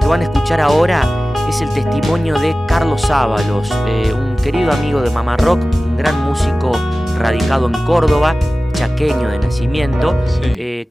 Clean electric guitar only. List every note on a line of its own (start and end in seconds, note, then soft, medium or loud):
0.00 0.35 G#4 medium
0.36 1.01 G#4 medium
1.02 1.34 F#4 medium
1.35 2.32 G#4 medium
2.36 3.02 G#4 medium
3.03 3.70 G#4 medium
3.71 5.01 F#4 medium
6.06 6.73 G#4 loud
6.74 7.73 F#4 medium
7.74 8.09 F#4 medium
8.08 9.05 D#4 medium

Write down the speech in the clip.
que van a escuchar ahora es el testimonio de Carlos Ábalos, eh, un querido amigo de Mamá Rock, un gran músico radicado en Córdoba, chaqueño de nacimiento, eh,